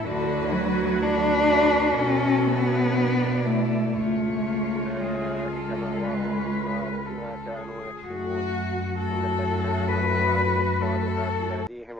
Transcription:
X:1
M:4/4
L:1/8
Q:1/4=62
K:F#m
V:1 name="Cello"
B2 B2 A2 d2 | c2 G A B2 A G | F2 A2 B2 A2 |]
V:2 name="Cello"
F4 F2 D E | ^E8 | F2 F4 F2 |]
V:3 name="Cello"
D, F, D2 C B,2 A, | A,2 G,4- G, z | A,2 A,4 A,2 |]
V:4 name="Cello" clef=bass
D,,4 B,,4 | C,,8 | F,,8 |]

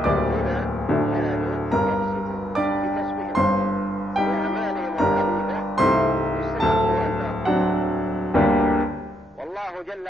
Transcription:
X:1
M:6/8
L:1/8
Q:3/8=72
K:Gm
V:1 name="Grand piano"
[dd']4- [dd'] z | [Bb]3 [dd']3 | [cc']3 [Gg]3 | [Bb]3 [cc']3 |
[Aa]3 [^F^f]3 | [G,,,D,,G,B,DGg] z4 z |]
V:2 name="Grand piano" clef=bass
[D,,,D,,G,B,G]3 [D,,,D,,A,D^F]3 | [G,,,G,,]3 [G,DG]3 | [G,,,G,,]3 [G,E]3 | [G,,,G,,G,DG]3 [C,,,C,,A,CE]3 |
[D,,,D,,]3 [^F,CD]3 | z6 |]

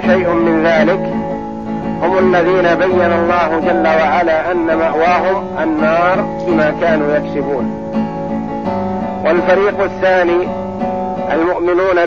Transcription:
X:1
M:4/4
L:1/16
Q:"Swing 16ths" 1/4=84
K:F#phr
V:1 name="Nylon-string guitar"
[F,,E,A,C]2 [F,,E,A,C]2 [F,,E,A,C]2 [F,,E,A,C] [E,A,C]2 [E,A,C] [F,,E,A,C] [E,A,C] [F,,E,A,C]3 [E,A,C] | [G,,F,B,D]2 [G,,F,B,D]2 [G,,F,B,D]2 [G,,F,B,D] [F,B,D]2 [F,B,D] [G,,F,B,D] [F,B,D] [G,,F,B,D]3 [F,B,D] | [F,,E,A,C]2 [F,,E,A,C]2 [F,,E,A,C] [E,A,C] [F,,E,A,C]3 [E,A,C] [F,,E,A,C]2 [F,,E,A,C]2 [F,,E,A,C] [E,A,C] | [G,,F,B,D]2 [G,,F,B,D]2 [G,,F,B,D] [F,B,D] [G,,F,B,D]3 [F,B,D] [G,,F,B,D]2 [G,,F,B,D]2 [G,,F,B,D] [F,B,D] |]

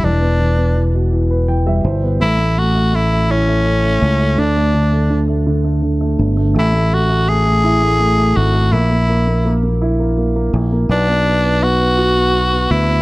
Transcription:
X:1
M:6/8
L:1/16
Q:3/8=55
K:Dmix
V:1 name="Tenor saxophone"
D4 z8 | E2 F2 E2 ^C6 | D4 z8 | [K:Bdor] E2 F2 G6 F2 |
E4 z8 | D4 F6 E2 |]
V:2 name="Grand piano"
z8 g e c2 | z12 | z12 | [K:Bdor] z12 |
z12 | z12 |]
V:3 name="Grand piano"
E, B, E, B, E, B,, E, B E, G, E, B, | A, A, A, A, A, A, E A, A, A, A, A, | D, A, D, A, D, A, D, A, D, A, D, A, | [K:Bdor] A, A, A, A, A, A, E A, A, A, A, A, |
_B, B, B, B, B, B, E B, B, B, B, B, | B, B, B, B, B, B, F B, B, B, B, B, |]
V:4 name="Fingered electric bass" clef=bass
E,,,8- E,,,2 G,,,2 | A,,,8- A,,,2 ^C,,2 | D,,8- D,,2 G,,,2 | [K:Bdor] A,,,8- A,,,2 G,,,2 |
_B,,,8- B,,,2 B,,,2 | B,,,8- B,,,2 D,,2 |]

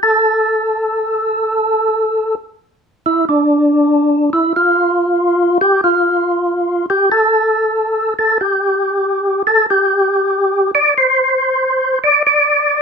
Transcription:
X:1
M:4/4
L:1/8
Q:"Swing" 1/4=94
K:Dm
V:1 name="Tonewheel organ"
A6- A z | z E D3 E F2- | F G F3 G A2- | A A G3 A G2- |
G d c3 d d2 |]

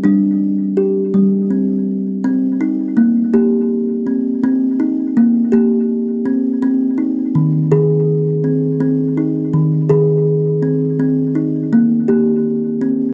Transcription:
X:1
M:6/8
L:1/8
Q:3/8=55
K:Eb
V:1 name="Kalimba"
D2 G2 C2 | z E2 G2 C | z E2 G2 z | z E2 A2 C |
z E2 A2 C | z E2 G2 C |]
V:2 name="Kalimba"
G,3 G,3 | C2 B, B,2 z | C2 B, B,2 C | C2 E, E,2 z |
C2 E, E,2 z | C2 B, B,2 z |]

